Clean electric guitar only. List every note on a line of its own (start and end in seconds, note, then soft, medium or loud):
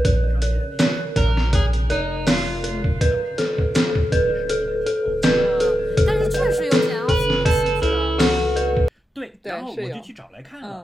1.17 1.55 A#4 loud
1.55 1.65 G#4 loud
1.92 2.25 D#4 medium
2.29 2.81 F4 medium
7.09 7.43 B4 loud
7.46 7.80 A4 loud
7.82 8.20 E4 medium
8.18 8.72 F#4 medium